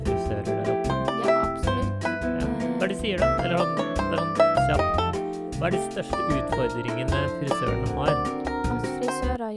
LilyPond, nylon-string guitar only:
\new Staff \with { instrumentName = "Nylon-string guitar" } { \time 4/4 \key f \major \tempo 4 = 154 << { <a e' g'>4 <a e' g'>8 <a e' g'>4. <a e' g'>4 | <f b e'>8 r8 <f b e'>8 <f b e'>4 <f b e'>4. | <e a d'>4 r8 <e a d'>4. <e a d'>8 r8 | <a ees' g'>4 <a ees' g'>4 r8 <a ees' g'>4. |
<d' e'>4. <d' e' a'>4. <d' e' a'>8 <c' fis' bes'>8~ | <c' fis' bes'>4 <c' fis' ais'>4 r8 <c' fis' ais'>4. | } \\ { f2 c2 | g,2 d2 | c2 g,2 | f2 c2 |
bes2 f2 | d2 d2 | } >> }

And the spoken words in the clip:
frisører der oppe? Ja, absolutt. Ja. Eh. Hva er det de sier, da? Eller sånn, bare sånn kjapt Hva er de største utfordringene frisørene har? At frisører